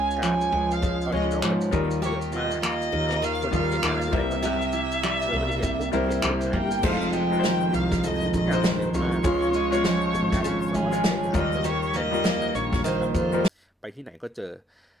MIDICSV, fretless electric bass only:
0, 0, Header, 1, 2, 480
1, 0, Start_track
1, 0, Key_signature, -4, "minor"
1, 0, Tempo, 600601
1, 1620, Time_signature, 4, 2, 24, 8
1, 10773, End_track
2, 0, Start_track
2, 0, Title_t, "Fretless electric bass"
2, 0, Program_c, 0, 35
2, 0, Note_on_c, 0, 37, 101
2, 387, Note_off_c, 0, 37, 0
2, 418, Note_on_c, 0, 37, 95
2, 867, Note_off_c, 0, 37, 0
2, 900, Note_on_c, 0, 37, 79
2, 1121, Note_off_c, 0, 37, 0
2, 1139, Note_on_c, 0, 44, 87
2, 1360, Note_off_c, 0, 44, 0
2, 1383, Note_on_c, 0, 39, 93
2, 2309, Note_off_c, 0, 39, 0
2, 2340, Note_on_c, 0, 39, 90
2, 2788, Note_off_c, 0, 39, 0
2, 2821, Note_on_c, 0, 39, 86
2, 3041, Note_off_c, 0, 39, 0
2, 3061, Note_on_c, 0, 39, 88
2, 3282, Note_off_c, 0, 39, 0
2, 3300, Note_on_c, 0, 36, 97
2, 4229, Note_off_c, 0, 36, 0
2, 4259, Note_on_c, 0, 36, 85
2, 4708, Note_off_c, 0, 36, 0
2, 4742, Note_on_c, 0, 36, 83
2, 4963, Note_off_c, 0, 36, 0
2, 4980, Note_on_c, 0, 36, 85
2, 5202, Note_off_c, 0, 36, 0
2, 5220, Note_on_c, 0, 31, 84
2, 5442, Note_off_c, 0, 31, 0
2, 5461, Note_on_c, 0, 29, 102
2, 6150, Note_off_c, 0, 29, 0
2, 6184, Note_on_c, 0, 36, 87
2, 6632, Note_off_c, 0, 36, 0
2, 6664, Note_on_c, 0, 34, 87
2, 7112, Note_off_c, 0, 34, 0
2, 7147, Note_on_c, 0, 36, 95
2, 7366, Note_off_c, 0, 36, 0
2, 7386, Note_on_c, 0, 37, 101
2, 8105, Note_on_c, 0, 32, 83
2, 8117, Note_off_c, 0, 37, 0
2, 8553, Note_off_c, 0, 32, 0
2, 8588, Note_on_c, 0, 32, 89
2, 9035, Note_off_c, 0, 32, 0
2, 9067, Note_on_c, 0, 39, 97
2, 9994, Note_off_c, 0, 39, 0
2, 10029, Note_on_c, 0, 34, 89
2, 10475, Note_off_c, 0, 34, 0
2, 10505, Note_on_c, 0, 41, 89
2, 10773, Note_off_c, 0, 41, 0
2, 10773, End_track
0, 0, End_of_file